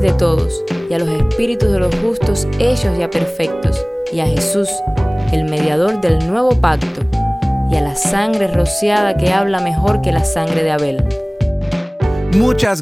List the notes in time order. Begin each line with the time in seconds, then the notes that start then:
Already playing: B4
0.08 C2, kick, closed hi-hat
0.38 A4, kick, closed hi-hat
0.68 G4, snare, closed hi-hat
0.99 A4, closed hi-hat
1.20 A1, kick
1.31 B4, closed hi-hat
1.61 G1, kick, closed hi-hat
1.81 snare
1.92 snare, closed hi-hat
2.21 G1 G3 B3 D4 F#4 A4, kick, closed hi-hat
2.53 closed hi-hat
2.83 kick, closed hi-hat
3.12 C#5, snare, closed hi-hat
3.43 G3 B3 D4 F#4 B4, closed hi-hat
3.64 G1, kick
3.76 B4, closed hi-hat
4.06 closed hi-hat
4.25 A1
4.36 D5, snare, closed hi-hat
4.67 F#5, closed hi-hat
4.87 G#1
4.95 G1 G3 B3 D4 F#4 B4, kick, closed hi-hat
5.18 snare
5.28 kick, closed hi-hat
5.48 closed hi-hat
5.57 snare, closed hi-hat
5.88 closed hi-hat
6.09 F#1, kick
6.20 closed hi-hat
6.51 B1, kick, closed hi-hat
6.71 snare
6.81 snare, closed hi-hat
7.01 kick
7.12 A1 G5, closed hi-hat
7.42 C2, kick, closed hi-hat
7.72 F#5, kick, closed hi-hat
8.02 D5, snare, closed hi-hat
8.33 closed hi-hat
8.54 D2, kick
8.66 E5, closed hi-hat
8.93 G3 C4 D4 E4 B4, closed hi-hat
9.15 D2
9.26 F#5, snare, closed hi-hat
9.58 G5, closed hi-hat
9.77 C#2
9.87 C2, kick, closed hi-hat
10.18 D5, kick, closed hi-hat
10.47 snare, closed hi-hat
10.79 closed hi-hat
10.99 A1, kick
11.11 closed hi-hat
11.41 G1, kick, closed hi-hat
11.61 snare
11.72 snare, closed hi-hat
12.00 G1 G3 B3 D4 F#4, kick, closed hi-hat
12.04 A4
12.33 A4, closed hi-hat